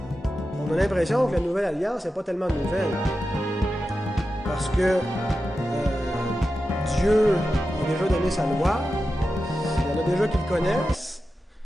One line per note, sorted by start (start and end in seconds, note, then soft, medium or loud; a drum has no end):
0.00 0.17 C2 medium
0.00 0.23 F#3 medium
0.00 0.27 B3 medium
0.00 0.24 C4 medium
0.00 0.21 E4 medium
0.00 0.25 E4 medium
0.00 0.22 B4 medium
0.00 0.21 F#5 medium
0.00 1.33 A5 medium
0.11 closed hi-hat soft
0.11 low conga medium
0.23 0.46 D2 medium
0.23 0.51 F#3 medium
0.23 0.51 A3 medium
0.23 0.51 C4 medium
0.23 1.36 D4 medium
0.23 0.52 E4 medium
0.23 1.36 A4 medium
0.23 1.36 F#5 medium
0.23 kick loud
0.23 closed hi-hat medium
0.23 muted conga soft
0.38 closed hi-hat soft
0.38 muted conga soft
0.38 high conga medium
0.53 0.64 D3 medium
0.53 open hi-hat medium
0.67 0.78 D3 loud
0.67 closed hi-hat soft
0.67 high conga medium
0.80 1.02 D2 medium
0.80 kick loud
0.80 snare loud
0.80 clap medium
0.80 closed hi-hat medium
0.80 muted conga soft
0.96 1.09 D4 medium
0.96 1.08 F#4 medium
0.96 closed hi-hat soft
1.09 1.30 D3 medium
1.09 1.23 F#4 medium
1.09 1.23 A4 medium
1.09 open hi-hat medium
1.09 low conga medium
1.24 1.51 A4 soft
1.24 1.50 C5 medium
1.24 closed hi-hat soft
1.37 kick medium
1.37 crash medium
2.48 2.71 G#1 loud
2.48 2.76 G3 medium
2.48 2.76 A#3 medium
2.48 2.76 C4 medium
2.48 2.77 D#4 medium
2.48 3.60 A#4 medium
2.48 4.44 C5 medium
2.48 4.44 D#5 medium
2.48 4.44 G#5 medium
2.48 3.60 A#5 medium
2.48 4.44 A#5 medium
2.48 kick loud
2.48 crash loud
2.64 muted conga soft
2.64 high conga medium
2.77 2.89 G#2 loud
2.77 2.89 D#3 medium
2.77 2.89 C4 medium
2.77 2.89 G#4 medium
2.77 open hi-hat medium
2.91 3.02 G#2 loud
2.91 3.54 G3 medium
2.91 3.02 G3 medium
2.91 3.54 A#3 medium
2.91 3.54 C4 medium
2.91 3.03 D#4 medium
2.91 3.55 D#4 medium
2.91 3.02 A#4 loud
2.91 high conga medium
3.05 3.35 G#1 loud
3.05 3.14 D#3 medium
3.05 3.14 C4 medium
3.05 3.14 G4 loud
3.05 kick loud
3.05 snare loud
3.05 clap medium
3.05 closed hi-hat medium
3.22 muted conga soft
3.22 high conga medium
3.33 3.63 G#2 loud
3.33 3.56 D#3 medium
3.33 3.56 C4 loud
3.33 3.56 G#4 loud
3.33 open hi-hat medium
3.33 low conga medium
3.61 3.83 G#1 loud
3.61 3.84 D#3 loud
3.61 3.84 C4 loud
3.61 3.84 G#4 loud
3.61 4.44 G#4 medium
3.61 4.44 G#5 medium
3.61 kick loud
3.61 closed hi-hat medium
3.61 muted conga soft
3.61 high conga medium
3.89 4.11 G#2 medium
3.89 4.43 G#3 medium
3.89 4.43 A#3 medium
3.89 4.44 C4 medium
3.89 4.44 D#4 medium
3.89 open hi-hat medium
4.06 high conga medium
4.17 4.39 G#1 loud
4.17 kick loud
4.17 snare loud
4.17 clap loud
4.17 closed hi-hat medium
4.45 4.88 A#1 loud
4.45 5.01 G#3 loud
4.45 6.68 G#3 medium
4.45 5.02 C4 loud
4.45 5.02 C#4 loud
4.45 5.02 F4 loud
4.45 5.56 G4 medium
4.45 6.68 A#4 medium
4.45 9.18 F5 medium
4.45 5.56 G5 medium
4.45 6.68 A#5 medium
4.45 open hi-hat medium
4.45 high conga medium
4.60 low conga medium
4.74 kick loud
4.74 closed hi-hat medium
4.88 muted conga soft
4.88 high conga medium
5.02 5.13 A#2 loud
5.02 open hi-hat medium
5.15 5.26 A#2 medium
5.15 5.78 G#3 medium
5.15 5.79 C4 medium
5.15 5.79 C#4 medium
5.15 5.79 F4 medium
5.15 high conga medium
5.29 5.51 A#1 loud
5.29 kick loud
5.29 snare loud
5.29 clap loud
5.29 closed hi-hat medium
5.29 muted conga soft
5.44 high conga medium
5.57 5.79 A#2 loud
5.57 6.67 F4 medium
5.57 6.67 F5 medium
5.57 open hi-hat medium
5.57 low conga medium
5.86 6.07 A#1 loud
5.86 kick loud
5.86 closed hi-hat medium
5.86 high conga medium
6.13 6.35 A#2 loud
6.13 6.67 G#3 medium
6.13 6.67 C4 medium
6.13 6.68 C#4 medium
6.13 6.68 F4 medium
6.13 open hi-hat medium
6.29 high conga medium
6.42 6.63 C#2 medium
6.42 kick loud
6.42 snare loud
6.42 clap loud
6.42 closed hi-hat medium
6.42 muted conga soft
6.56 muted conga soft
6.69 7.12 D#2 loud
6.69 7.25 G3 loud
6.69 7.26 C4 loud
6.69 7.26 C#4 loud
6.69 8.62 D#4 medium
6.69 7.26 F4 loud
6.69 10.95 G4 medium
6.69 10.95 C5 medium
6.69 8.62 D#5 medium
6.69 9.19 C6 medium
6.69 open hi-hat medium
6.69 high conga medium
6.84 low conga medium
6.97 kick loud
6.97 closed hi-hat medium
6.97 muted conga soft
7.11 high conga medium
7.26 7.38 C#3 medium
7.26 7.37 D#3 medium
7.26 7.38 C4 medium
7.26 7.38 G4 loud
7.26 open hi-hat medium
7.39 7.50 D#3 loud
7.39 7.46 F#3 medium
7.39 7.51 G3 medium
7.39 8.02 C4 medium
7.39 8.03 C#4 medium
7.39 7.51 F4 medium
7.39 8.03 F4 medium
7.39 7.51 A#4 medium
7.39 high conga medium
7.46 8.05 G3 medium
7.53 7.75 D#2 loud
7.53 7.62 C#3 medium
7.53 7.63 C4 medium
7.53 7.62 G4 medium
7.53 kick loud
7.53 snare loud
7.53 clap medium
7.53 closed hi-hat medium
7.53 muted conga soft
7.69 muted conga soft
7.69 high conga medium
7.82 8.03 D#3 loud
7.82 8.04 G3 loud
7.82 8.04 F4 loud
7.82 8.04 A#4 loud
7.82 open hi-hat medium
7.82 low conga medium
8.10 8.31 D#2 loud
8.10 8.32 A#3 loud
8.10 8.32 G4 loud
8.10 8.32 C#5 loud
8.10 kick loud
8.10 closed hi-hat medium
8.10 muted conga soft
8.10 high conga medium
8.25 muted conga soft
8.37 8.59 D#3 loud
8.37 8.91 G3 medium
8.37 8.91 C4 medium
8.37 8.91 C#4 medium
8.37 8.92 F4 medium
8.37 open hi-hat medium
8.53 high conga medium
8.65 8.86 D#2 loud
8.65 9.21 G4 medium
8.65 9.21 G5 medium
8.65 kick loud
8.65 snare loud
8.65 clap loud
8.65 closed hi-hat medium
8.65 muted conga soft
8.93 9.22 C#2 loud
8.93 open hi-hat medium
8.93 high conga medium
9.08 low conga medium
9.21 9.43 D#2 loud
9.21 9.48 G3 medium
9.21 9.48 A#3 medium
9.21 9.49 C#4 medium
9.21 9.49 F4 medium
9.21 10.31 A#4 medium
9.21 10.95 D#5 medium
9.21 10.31 A#5 medium
9.21 10.95 A#5 medium
9.21 kick loud
9.21 closed hi-hat medium
9.37 high conga medium
9.49 9.61 D#3 loud
9.49 open hi-hat medium
9.64 9.74 D#3 medium
9.64 10.26 G3 medium
9.64 10.26 A#3 medium
9.64 10.27 C#4 medium
9.64 10.27 F4 medium
9.64 high conga medium
9.77 9.99 D#2 loud
9.77 kick loud
9.77 snare loud
9.77 clap medium
9.77 closed hi-hat medium
9.77 muted conga soft
9.94 muted conga soft
9.94 high conga medium
10.06 10.27 D#3 loud
10.06 open hi-hat medium
10.06 low conga medium
10.34 10.55 D#2 loud
10.34 10.95 C5 medium
10.34 10.95 C6 medium
10.34 kick loud
10.34 closed hi-hat medium
10.34 muted conga soft
10.34 high conga medium
10.61 10.82 D#3 loud
10.61 10.95 G3 medium
10.61 10.95 A#3 medium
10.61 10.95 C#4 medium
10.61 10.69 D#4 medium
10.61 open hi-hat medium
10.69 10.95 F4 medium
10.77 high conga medium
10.89 10.95 D#2 loud
10.89 kick loud
10.89 snare loud
10.89 clap medium
10.89 closed hi-hat medium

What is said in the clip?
on a l'impression que la nouvelle alliance n'est pas tellement nouvelle. Parce que euh, Dieu a déjà donné sa loi, il y en a déjà qui le connaissent,